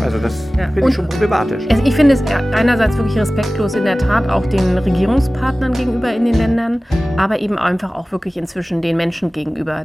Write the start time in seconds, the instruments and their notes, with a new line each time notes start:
Already playing: fingered electric bass D2, steel-string acoustic guitar E3 A3, electric slide guitar D5
0.00 steel-string acoustic guitar D4 F#4
0.13 electric slide guitar C#5
0.25 steel-string acoustic guitar A3 D4 F#4, tambourine
0.54 fingered electric bass D2, kick
0.83 tambourine
1.12 steel-string acoustic guitar E3 A3 D4 F#4, electric slide guitar F#4, clap, tambourine
1.41 steel-string acoustic guitar A3 D4 F#4, tambourine
1.70 fingered electric bass G1, steel-string acoustic guitar G2 D3 G3 B3 D4 G4, electric slide guitar A4, kick
1.99 tambourine
2.13 fingered electric bass G1
2.27 steel-string acoustic guitar G3 B3 D4 G4, electric slide guitar B4, clap, tambourine
2.56 steel-string acoustic guitar G3 B3 D4 G4, clap, tambourine
2.86 fingered electric bass G1, electric slide guitar G4, kick
3.15 electric slide guitar A4, tambourine
3.43 steel-string acoustic guitar G3 B3 D4 G4, clap, tambourine
3.73 steel-string acoustic guitar G3 B3 D4 G4, electric slide guitar B4, tambourine
4.02 fingered electric bass B1, steel-string acoustic guitar B2 F#3 C#4 D4 F#4, kick
4.30 tambourine
4.45 fingered electric bass B1
4.59 steel-string acoustic guitar F#3 C#4 D4 F#4, clap, tambourine
4.89 steel-string acoustic guitar C#4 D4 F#4, tambourine
5.17 fingered electric bass B1, kick
5.46 tambourine
5.74 steel-string acoustic guitar F#3 C#4 D4 F#4, clap, tambourine
6.04 steel-string acoustic guitar C#4 D4 F#4, tambourine
6.32 fingered electric bass D2, steel-string acoustic guitar D3 E3 A3 E4 F#4, electric slide guitar D5, kick, snare, tambourine
6.90 fingered electric bass D2, steel-string acoustic guitar D3 E3 A3 E4 F#4, electric slide guitar D5, kick, crash, tambourine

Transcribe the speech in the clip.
Also das ja. finde ich schon problematisch. Also ich finde es einerseits wirklich respektlos in der Tat auch den Regierungspartnern gegenüber in den Ländern, aber eben einfach auch wirklich inzwischen den Menschen gegenüber.